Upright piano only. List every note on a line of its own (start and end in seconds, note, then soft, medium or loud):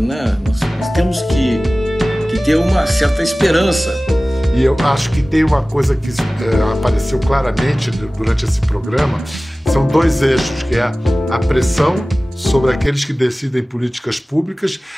0.00 1.26 D4 medium
0.00 1.26 E4 medium
0.00 1.25 F4 medium
0.00 0.57 C5 medium
0.81 0.95 E5 medium
0.81 0.94 A5 medium
0.96 1.15 C5 medium
0.96 1.15 F5 medium
1.17 1.30 A4 medium
1.17 1.49 E5 medium
1.29 4.05 G3 medium
1.29 4.05 A#3 medium
1.29 4.05 E4 medium
1.29 4.06 A4 medium
4.07 6.48 G3 medium
4.07 6.49 C4 medium
4.07 6.49 E4 medium
4.07 6.49 A#4 medium
6.52 9.27 G3 medium
6.52 9.28 A#3 medium
6.52 9.28 E4 medium
6.52 9.29 A4 medium
9.66 11.03 F3 medium
9.66 11.04 D4 medium
9.66 11.04 E4 medium
9.66 11.05 C5 medium
11.05 12.42 F3 medium
11.05 12.43 C4 medium
11.05 12.43 E4 medium
11.05 12.44 A4 medium
12.45 12.86 G3 medium
12.45 12.54 A3 medium
12.45 12.86 E4 medium
12.45 12.86 G4 medium
12.52 12.86 A#3 medium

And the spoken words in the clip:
Né? Nós, nós temos que, que ter uma certa esperança. E eu acho que tem uma coisa que é, apareceu claramente durante esse programa, são dois eixos, que é a pressão sobre aqueles que decidem políticas públicas,